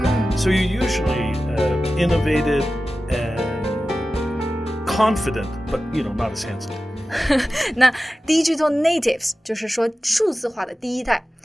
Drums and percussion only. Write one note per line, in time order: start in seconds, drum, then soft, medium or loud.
0.04 kick soft
0.04 cross-stick medium
0.04 snare soft
0.30 snare soft
0.55 snare soft
0.81 kick soft
0.81 cross-stick medium
0.81 snare soft
1.07 kick medium
1.07 snare soft
1.33 snare soft
1.58 snare soft
1.83 kick soft
1.83 cross-stick soft
1.83 snare soft
2.09 kick medium
2.09 snare soft
2.35 snare soft
2.60 cross-stick medium
2.60 snare soft
2.86 kick soft
2.86 snare soft
3.11 kick medium
3.11 cross-stick medium
3.11 snare soft
3.37 snare soft
3.63 snare soft
3.88 kick soft
3.88 snare soft
4.14 kick medium
4.14 cross-stick medium
4.14 snare soft
4.40 snare soft
4.65 snare soft
4.91 kick soft
4.91 cross-stick medium
4.91 snare soft
5.16 kick soft
5.16 snare soft
5.42 snare soft
5.67 snare soft
5.93 kick soft
5.93 cross-stick medium
5.93 snare soft
6.18 kick medium
6.18 snare soft
6.44 snare soft
6.70 cross-stick medium
6.70 snare soft
6.95 kick soft
6.95 snare soft
7.21 kick medium
7.21 cross-stick soft
7.21 snare soft
7.47 snare soft
7.72 snare soft
7.98 kick soft
7.98 snare soft
8.24 kick medium
8.24 cross-stick soft
8.24 snare soft
8.50 snare soft
8.75 snare soft
9.01 kick soft
9.01 cross-stick soft
9.01 snare soft
9.26 kick medium
9.26 snare soft
9.52 snare soft
9.77 snare soft
10.03 kick soft
10.03 cross-stick soft
10.03 snare soft